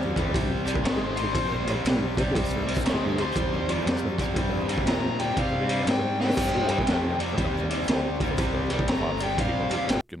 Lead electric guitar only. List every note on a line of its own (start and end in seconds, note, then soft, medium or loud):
0.86 1.02 C5 medium
0.86 1.03 D#5 medium
1.03 1.19 D#4 medium
1.03 1.18 C5 medium
1.19 1.68 C5 medium
2.86 3.03 C5 medium
2.86 3.04 D#5 medium
3.03 3.20 D#4 medium
3.03 3.20 C5 medium
3.21 3.69 C5 loud
4.88 5.19 A#5 medium
5.19 5.37 G5 medium
5.39 5.87 F5 medium
5.89 6.19 G5 medium
6.21 7.18 G5 loud
8.90 9.20 A#5 loud
9.23 9.40 G5 medium
9.40 9.88 F5 medium
9.91 10.01 G5 medium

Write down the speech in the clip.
tillhöra Tuvesocken. Så att, eh, när Tuve blev svensk så blev ju också de här byarna svenska därigenom då. Så det är egentligen, frågan är egentligen den som du svarade på först, alltså varför de tillhör Tuvesocken